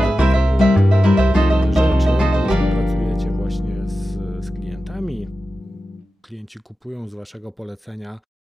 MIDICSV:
0, 0, Header, 1, 5, 480
1, 0, Start_track
1, 0, Key_signature, -2, "minor"
1, 0, Tempo, 581395
1, 144, Time_signature, 4, 2, 24, 8
1, 6843, End_track
2, 0, Start_track
2, 0, Title_t, "Cavaquinho"
2, 0, Program_c, 0, 24
2, 20, Note_on_c, 0, 76, 49
2, 31, Note_on_c, 0, 71, 40
2, 41, Note_on_c, 0, 68, 40
2, 133, Note_off_c, 0, 76, 0
2, 138, Note_off_c, 0, 71, 0
2, 143, Note_off_c, 0, 68, 0
2, 156, Note_on_c, 0, 64, 63
2, 165, Note_on_c, 0, 70, 64
2, 168, Note_on_c, 0, 72, 69
2, 176, Note_on_c, 0, 76, 73
2, 260, Note_off_c, 0, 64, 0
2, 265, Note_off_c, 0, 70, 0
2, 266, Note_off_c, 0, 76, 0
2, 267, Note_off_c, 0, 72, 0
2, 276, Note_on_c, 0, 76, 49
2, 286, Note_on_c, 0, 72, 39
2, 293, Note_on_c, 0, 70, 33
2, 494, Note_off_c, 0, 76, 0
2, 502, Note_off_c, 0, 72, 0
2, 503, Note_on_c, 0, 76, 66
2, 509, Note_off_c, 0, 70, 0
2, 512, Note_on_c, 0, 72, 58
2, 520, Note_on_c, 0, 70, 54
2, 614, Note_off_c, 0, 76, 0
2, 618, Note_off_c, 0, 72, 0
2, 623, Note_off_c, 0, 70, 0
2, 753, Note_on_c, 0, 76, 39
2, 759, Note_on_c, 0, 72, 40
2, 768, Note_on_c, 0, 70, 30
2, 855, Note_off_c, 0, 70, 0
2, 856, Note_on_c, 0, 64, 49
2, 859, Note_off_c, 0, 72, 0
2, 859, Note_off_c, 0, 76, 0
2, 865, Note_on_c, 0, 70, 45
2, 869, Note_on_c, 0, 72, 54
2, 874, Note_on_c, 0, 76, 47
2, 958, Note_off_c, 0, 76, 0
2, 968, Note_on_c, 0, 76, 62
2, 969, Note_off_c, 0, 72, 0
2, 971, Note_off_c, 0, 64, 0
2, 973, Note_off_c, 0, 70, 0
2, 979, Note_on_c, 0, 72, 53
2, 983, Note_on_c, 0, 70, 50
2, 1086, Note_off_c, 0, 76, 0
2, 1092, Note_off_c, 0, 72, 0
2, 1094, Note_off_c, 0, 70, 0
2, 1111, Note_on_c, 0, 65, 59
2, 1117, Note_on_c, 0, 69, 63
2, 1119, Note_on_c, 0, 72, 60
2, 1128, Note_on_c, 0, 75, 60
2, 1218, Note_off_c, 0, 65, 0
2, 1221, Note_off_c, 0, 69, 0
2, 1222, Note_off_c, 0, 72, 0
2, 1226, Note_off_c, 0, 75, 0
2, 1237, Note_on_c, 0, 75, 40
2, 1244, Note_on_c, 0, 72, 40
2, 1254, Note_on_c, 0, 69, 38
2, 1330, Note_off_c, 0, 69, 0
2, 1336, Note_off_c, 0, 72, 0
2, 1336, Note_off_c, 0, 75, 0
2, 1452, Note_on_c, 0, 75, 51
2, 1461, Note_on_c, 0, 72, 51
2, 1472, Note_on_c, 0, 69, 45
2, 1688, Note_off_c, 0, 75, 0
2, 1693, Note_off_c, 0, 72, 0
2, 1699, Note_off_c, 0, 69, 0
2, 1705, Note_on_c, 0, 75, 46
2, 1715, Note_on_c, 0, 72, 41
2, 1723, Note_on_c, 0, 69, 34
2, 1807, Note_off_c, 0, 69, 0
2, 1810, Note_on_c, 0, 65, 56
2, 1814, Note_off_c, 0, 72, 0
2, 1815, Note_off_c, 0, 75, 0
2, 1817, Note_on_c, 0, 69, 62
2, 1824, Note_on_c, 0, 72, 67
2, 1828, Note_on_c, 0, 75, 65
2, 1909, Note_off_c, 0, 75, 0
2, 1919, Note_on_c, 0, 75, 42
2, 1923, Note_off_c, 0, 72, 0
2, 1927, Note_off_c, 0, 65, 0
2, 1928, Note_off_c, 0, 69, 0
2, 1933, Note_on_c, 0, 72, 45
2, 1938, Note_on_c, 0, 69, 37
2, 2042, Note_off_c, 0, 75, 0
2, 2049, Note_off_c, 0, 72, 0
2, 2049, Note_on_c, 0, 67, 57
2, 2052, Note_off_c, 0, 69, 0
2, 2064, Note_on_c, 0, 70, 59
2, 2069, Note_on_c, 0, 74, 60
2, 2080, Note_on_c, 0, 77, 66
2, 4939, Note_off_c, 0, 67, 0
2, 4954, Note_off_c, 0, 70, 0
2, 4958, Note_off_c, 0, 74, 0
2, 4970, Note_off_c, 0, 77, 0
2, 6843, End_track
3, 0, Start_track
3, 0, Title_t, "Nylon-string guitar"
3, 0, Program_c, 1, 24
3, 0, Note_on_c, 1, 44, 53
3, 121, Note_off_c, 1, 44, 0
3, 148, Note_on_c, 1, 55, 43
3, 152, Note_on_c, 1, 58, 44
3, 153, Note_on_c, 1, 48, 50
3, 156, Note_on_c, 1, 64, 53
3, 372, Note_off_c, 1, 55, 0
3, 372, Note_off_c, 1, 58, 0
3, 375, Note_off_c, 1, 64, 0
3, 488, Note_on_c, 1, 55, 68
3, 493, Note_on_c, 1, 58, 59
3, 500, Note_on_c, 1, 64, 64
3, 604, Note_off_c, 1, 48, 0
3, 625, Note_on_c, 1, 43, 53
3, 818, Note_off_c, 1, 55, 0
3, 819, Note_off_c, 1, 58, 0
3, 824, Note_off_c, 1, 64, 0
3, 856, Note_on_c, 1, 55, 58
3, 859, Note_on_c, 1, 58, 52
3, 867, Note_on_c, 1, 64, 55
3, 1062, Note_off_c, 1, 55, 0
3, 1063, Note_off_c, 1, 58, 0
3, 1067, Note_off_c, 1, 64, 0
3, 1081, Note_off_c, 1, 43, 0
3, 1103, Note_on_c, 1, 48, 54
3, 1105, Note_on_c, 1, 53, 56
3, 1112, Note_on_c, 1, 57, 51
3, 1115, Note_on_c, 1, 63, 66
3, 1425, Note_off_c, 1, 53, 0
3, 1430, Note_off_c, 1, 57, 0
3, 1430, Note_off_c, 1, 63, 0
3, 1450, Note_on_c, 1, 53, 55
3, 1454, Note_on_c, 1, 57, 50
3, 1456, Note_on_c, 1, 63, 55
3, 1560, Note_off_c, 1, 48, 0
3, 1583, Note_on_c, 1, 48, 49
3, 1779, Note_off_c, 1, 53, 0
3, 1779, Note_off_c, 1, 57, 0
3, 1782, Note_off_c, 1, 63, 0
3, 1812, Note_on_c, 1, 53, 54
3, 1817, Note_on_c, 1, 57, 49
3, 1822, Note_on_c, 1, 63, 54
3, 2020, Note_off_c, 1, 53, 0
3, 2020, Note_on_c, 1, 43, 52
3, 2022, Note_off_c, 1, 57, 0
3, 2025, Note_off_c, 1, 63, 0
3, 2039, Note_off_c, 1, 48, 0
3, 2068, Note_on_c, 1, 53, 58
3, 2107, Note_on_c, 1, 58, 55
3, 2145, Note_on_c, 1, 62, 55
3, 4910, Note_off_c, 1, 43, 0
3, 4958, Note_off_c, 1, 53, 0
3, 4997, Note_off_c, 1, 58, 0
3, 5035, Note_off_c, 1, 62, 0
3, 6843, End_track
4, 0, Start_track
4, 0, Title_t, "FM bass"
4, 0, Program_c, 2, 39
4, 154, Note_on_c, 2, 36, 91
4, 558, Note_off_c, 2, 36, 0
4, 630, Note_on_c, 2, 43, 86
4, 933, Note_off_c, 2, 43, 0
4, 976, Note_on_c, 2, 36, 80
4, 1082, Note_off_c, 2, 36, 0
4, 1113, Note_on_c, 2, 36, 81
4, 1415, Note_off_c, 2, 36, 0
4, 1453, Note_on_c, 2, 36, 80
4, 1560, Note_off_c, 2, 36, 0
4, 1583, Note_on_c, 2, 36, 77
4, 1991, Note_off_c, 2, 36, 0
4, 2065, Note_on_c, 2, 31, 93
4, 4611, Note_off_c, 2, 31, 0
4, 6843, End_track
5, 0, Start_track
5, 0, Title_t, "Muted cavaquinho strokes"
5, 639, Note_on_c, 9, 29, 32
5, 721, Note_off_c, 9, 29, 0
5, 1339, Note_on_c, 9, 29, 30
5, 1421, Note_off_c, 9, 29, 0
5, 6843, End_track
0, 0, End_of_file